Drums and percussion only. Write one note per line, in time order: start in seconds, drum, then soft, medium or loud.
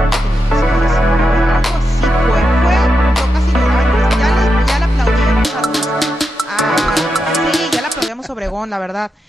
0.13 clap loud
1.65 clap loud
3.17 clap loud
4.12 clap medium
4.69 clap loud
5.45 snare soft
5.45 closed hi-hat medium
5.64 closed hi-hat medium
5.64 high woodblock medium
5.74 snare soft
5.83 closed hi-hat medium
6.02 snare medium
6.02 closed hi-hat medium
6.21 snare medium
6.21 closed hi-hat medium
6.40 closed hi-hat medium
6.40 high woodblock medium
6.59 closed hi-hat medium
6.78 snare medium
6.78 closed hi-hat medium
6.88 high woodblock medium
6.97 snare medium
6.97 closed hi-hat medium
7.16 closed hi-hat medium
7.16 high woodblock medium
7.35 closed hi-hat medium
7.54 snare medium
7.54 closed hi-hat medium
7.73 snare medium
7.73 closed hi-hat medium
7.92 closed hi-hat medium
8.02 snare medium